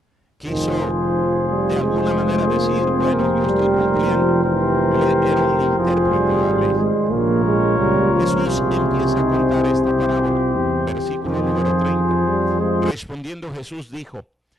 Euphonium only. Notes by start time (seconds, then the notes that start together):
0.46 D#3
0.81 F3
1.48 G3
1.82 G#3
2.48 A#3
2.81 C4
3.13 A#3
3.46 G3
4.12 F3
4.45 E3
5.78 F3
6.11 G3
6.78 G#3
7.12 A#3
7.45 G#3
7.78 G3
8.13 F3
8.47 C3
11.24 D#3
11.59 F3
12.27 G3
12.60 G#3